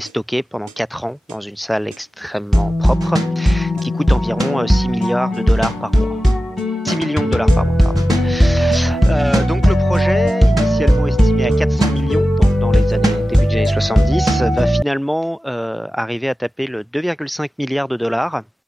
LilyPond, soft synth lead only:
\new Staff \with { instrumentName = "Soft synth lead" } { \time 4/4 \key e \minor \tempo 4 = 97 r1 | r1 | r2. r8 a'8 | b'4. d''8 e''8. fis''8. d''8 |
d''8 e''8 d''8 b'8 a'4 r8 a'8 | b'4. d''8 e''8. fis''8. d''8 | }